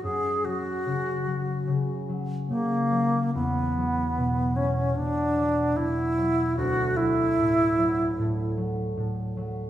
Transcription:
<<
  \new Staff \with { instrumentName = "Alto flute" } { \time 4/4 \key fis \major \tempo 4 = 74 gis'8 fis'2 r8 ais4 | b4. cis'8 d'4 e'4 | fis'8 e'2 r4. | }
  \new Staff \with { instrumentName = "Harp" } { \clef bass \time 4/4 \key fis \major <fis, fis>8 fis8 cis8 fis8 cis8 fis8 cis8 fis8 | e,8 fis8 b,8 fis8 b,8 fis8 b,8 fis8 | d,8 fis8 a,8 fis8 a,8 fis8 a,8 fis8 | }
>>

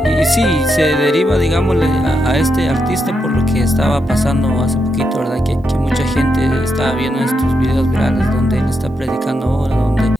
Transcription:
<<
  \new Staff \with { instrumentName = "Tine electric piano" } { \time 4/4 \key f \mixolydian \tempo 4 = 118 <c' ees' g' a'>8. <c' ees' g' c''>4 <c' ees' g' a'>4~ <c' ees' g' a'>16 <c' ees' g' a'>4 | <a c' ees' g'>4~ <a c' ees' g'>16 <c a ees' g'>4~ <c a ees' g'>16 <a c' ees' g'>4 <a c' ees' f'>8~ | <a c' ees' f'>8. <a c' ees' g'>4 <a c' ees' f'>4~ <a c' ees' f'>16 <a c' ees' g'>4 | <a c' ees' f'>4~ <a c' ees' f'>16 <c a ees' a'>4~ <c a ees' a'>16 <a c' ees' g'>4 <a c' ees' g'>8~ |
<a c' ees' g'>8. <a c' ees' g'>4 <a c' ees' g'>4~ <a c' ees' g'>16 <a c' ees' g'>4 | }
  \new Staff \with { instrumentName = "Electric slide guitar" } { \time 4/4 \key f \mixolydian << { ees''16 f''8 c''8 ees''16 c''8 a'2 | r1 | r1 | r1 |
r1 | } \\ { r2. r8 c'8 | \tuplet 3/2 { ees'4 c'8~ c'8 b4 } a4. aes8 | a2 r4. b8 | \tuplet 3/2 { c'4 a8~ a8 b4 } c'4. aes8 |
a4 r2 r8 a8 | } >> }
  \new Staff \with { instrumentName = "Fingered electric bass" } { \clef bass \time 4/4 \key f \mixolydian f,,2 r8 f,,8 f,,4 | f,,2 r8 f,,8 f,,4 | f,,2 r8 f,,8 f,,4 | f,,2 r8 f,,8 f,,4 |
f,,2 r8 f,,8 a,,4 | }
>>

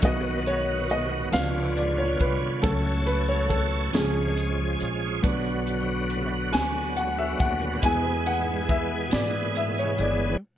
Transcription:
<<
  \new Staff \with { instrumentName = "Upright piano" } { \time 6/8 \key b \dorian \tempo 4. = 46 dis''8 cis''8 dis''8 eis''8 d''16 cis''16 b'8 | a'8 b'16 cis''16 a'8 gis'4. | r4. gis''8 fis''16 e''16 fis''8 | gis''8 fis''8 e''8 d''8 e''16 cis''16 d''8 | }
  \new Staff \with { instrumentName = "Upright piano" } { \time 6/8 \key b \dorian <fis b dis'>4. <eis b d'>4. | <fis a cis'>4. <eis gis cis'>4. | <fis b d'>4. r4. | <gis b e'>2. | }
  \new Staff \with { instrumentName = "Tonewheel organ" } { \clef bass \time 6/8 \key b \dorian << { <dis fis fis'>4. <d eis'>4. | <fis a a'>4. <eis gis gis'>4. | <d fis fis'>2. | <e gis gis'>2. | } \\ { b4. cis''4.~ | cis''2. | b2.~ | b2. | } >> }
  \new Staff \with { instrumentName = "Upright bass" } { \clef bass \time 6/8 \key b \dorian b,,4. cis,4 bis,,8 | cis,4. cis,4 ais,,8 | b,,4. d,4 dis,8 | e,4. gis,4 g,,8 | }
  \new DrumStaff \with { instrumentName = "Drums" } \drummode { \time 6/8 <hh bd>8 hh8 hh8 <hh sn>8 hh8 <hh bd>8 | <hh bd>8 hh8 <hh bd>8 <hh sn>8 hh8 hh8 | <hh bd>8 hh8 hh8 <hh sn>8 hh8 <hh bd>8 | <hh bd>8 hh8 <hh bd>8 <hh sn>8 hh8 hh8 | }
>>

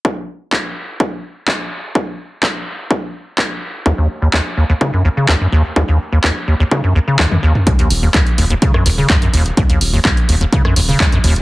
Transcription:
<<
  \new Staff \with { instrumentName = "Acid bass" } { \clef bass \time 4/4 \key ees \minor \tempo 4 = 126 r1 | r1 | ees,16 ees,16 r16 ees,16 ees,16 r16 ees,16 ees,16 des16 ges,16 ees,16 des16 ees,16 ges,16 ees,16 r16 | ees,16 ees,16 r16 ees,16 ees,16 r16 ees,16 ees,16 des16 ges,16 ees,16 des16 ees,16 ges,16 ees,16 r16 |
ees,16 ees,16 r16 ees,16 ees,16 r16 ees,16 ees,16 des16 ges,16 ees,16 des16 ees,16 ges,16 ees,16 r16 | ees,16 ees,16 r16 ees,16 ees,16 r16 ees,16 ees,16 des16 ges,16 ees,16 des16 ees,16 ges,16 ees,16 r16 | }
  \new Staff \with { instrumentName = "Analog synth bass" } { \clef bass \time 4/4 \key ees \minor r1 | r1 | r1 | r1 |
r8 ees,,8 r8 ees,,8 r8 ees,,8 r8 ees,,8 | r8 ees,,8 r8 ees,,8 r8 ees,,8 r8 ees,,8 | }
  \new DrumStaff \with { instrumentName = "Drums" } \drummode { \time 4/4 bd4 <hc bd>4 bd4 <hc bd>4 | bd4 <hc bd>4 bd4 <hc bd>4 | bd4 <hc bd>4 bd4 <hc bd>4 | bd4 <hc bd>4 bd4 <hc bd tommh>16 tommh8 toml16 |
<hh bd>16 hh16 hho8 <hc hh bd>16 hh16 hho16 hh16 <hh bd>16 ss16 hho8 <hc hh bd>16 hh16 hho16 hh16 | <hh bd>16 hh16 hho8 <hc hh bd>16 hh16 hho16 hh16 <hh bd>16 ss16 hho8 <hc hh bd>16 hh16 hho16 hh16 | }
>>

